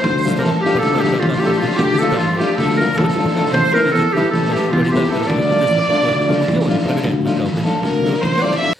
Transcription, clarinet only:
X:1
M:9/8
L:1/16
Q:3/8=103
K:Dm
V:1 name="Clarinet"
c2 z3/2 B/2 z2 G2 A2 G2 F2 G/2 A/2 G F2 | G2 A2 F2 G2 A2 B2 A4 A2 | c2 B2 A2 G2 A2 G2 F2 G2 A2 | d12- d2 z4 |
z16 z2 |]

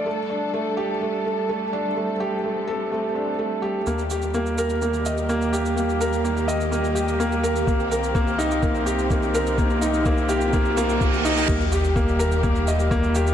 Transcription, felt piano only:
X:1
M:4/4
L:1/8
Q:1/4=126
K:Eblyd
V:1 name="Felt piano"
A, D A, G A, A A, D | A, G A, A A, D A, G | B, G B, B B, e B, G | B, B B, e B, G B, B |
B, B B, E B, G B, B | B, E B, G B, B, B, E | B, G B, B B, e B, G |]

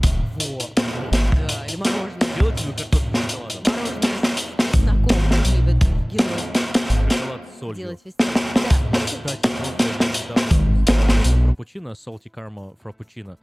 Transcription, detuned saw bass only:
X:1
M:4/4
L:1/8
Q:"Swing 16ths" 1/4=83
K:G#m
V:1 name="Detuned saw bass" clef=bass
D,,, z2 G,,, z4 | z4 z G,,, G,,, B,,, | D,,, z2 G,,, z4 | z4 z G,,, G,,, B,,, |]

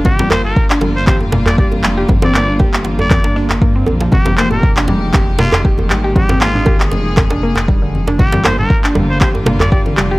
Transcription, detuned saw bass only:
X:1
M:4/4
L:1/8
Q:"Swing 16ths" 1/4=118
K:Gphr
V:1 name="Detuned saw bass" clef=bass
G,,,2 z G,,,4 F,,, | G,,,6 G,, B,,, | F,,,6- F,,, A,,,- | A,,,3 F,,,4- F,,, |
G,,,2 z G,,,4 F,,, |]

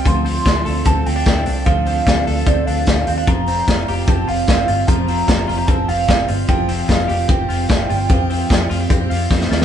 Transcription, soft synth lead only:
X:1
M:4/4
L:1/8
Q:1/4=149
K:Fmix
V:1 name="Soft synth lead"
c'4 a g3 | f4 d f3 | b4 a f3 | b4 a f2 z |
g2 f2 g4- | g6 z2 |]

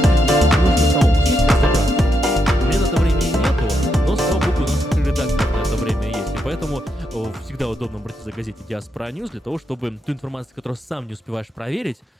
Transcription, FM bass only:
X:1
M:4/4
L:1/16
Q:"Swing 16ths" 1/4=123
K:Dm
V:1 name="FM bass" clef=bass
D,, z2 D,,2 z D,, z D,,2 z D,,,2 z G,,, z | G,,, z2 G,,,2 z F,,, z F,,,2 z C,,2 z C,, z | D,, z2 D,,2 z D,, z D,,2 z D,,,2 z G,,, z | G,,, z2 G,,,2 z F,,, z F,,,2 z F,,2 z C,, z |
D,, z2 D,,2 z D,, z D,,2 z D,,,2 z G,,, z | G,,, z2 G,,,2 z F,,, z F,,,2 z F,,2 z C,, z |]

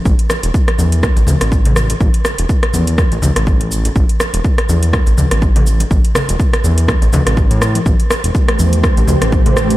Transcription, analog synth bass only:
X:1
M:4/4
L:1/16
Q:"Swing 16ths" 1/4=123
K:Ephr
V:1 name="Analog synth bass" clef=bass
A,,, z2 E,,, z2 E,,2 z A,,, D,, A,,,4 z | A,,, z2 E,,, z2 E,,2 z A,,, D,, A,,,4 z | A,,, z2 E,,, z2 E,,2 z A,,, D,, A,,,4 z | A,,, z2 E,,, z2 E,,2 z A,,, D,, A,,,2 A,,2 z |
A,,, z2 E,,, z2 E,,2 z A,,, D,, A,,,4 z |]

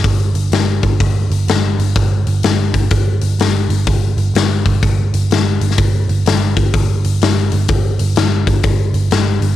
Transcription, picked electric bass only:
X:1
M:4/4
L:1/8
Q:"Swing" 1/4=125
K:C
V:1 name="Picked electric bass" clef=bass
G,,, G,,, G,,, G,,, G,,, G,,, G,,, G,,, | G,,, G,,, G,,, G,,, G,,, G,,, G,,, G,,, | G,,, G,,, G,,, G,,, G,,, G,,, G,,, G,,, | G,,, G,,, G,,, G,,, G,,, G,,, G,,, G,,, |
G,,, G,,, G,,, G,,, G,,, G,,, G,,, G,,, |]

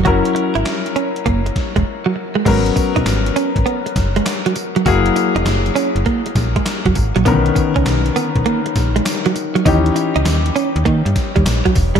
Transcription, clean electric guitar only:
X:1
M:4/4
L:1/16
Q:"Swing 16ths" 1/4=100
K:G#m
V:1 name="Clean electric guitar"
F z2 E z2 C z A, z2 G, z F, z G, | G, z2 D z2 C z B, z2 G, z F, z F, | F z2 D z2 C z A, z2 G, z F, z F, | B, z2 C z2 B, z A, z2 G, z F, z F, |
D z2 D z2 C z A, z2 =G, z F, z G, |]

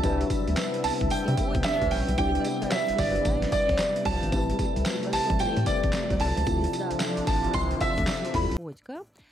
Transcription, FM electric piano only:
X:1
M:4/4
L:1/8
Q:"Swing 16ths" 1/4=112
K:C
V:1 name="FM electric piano"
[DEGB]8 | [DEGd]8 | [CEGB]8 | [CEFA]6- [CEFA] [CEFA] |]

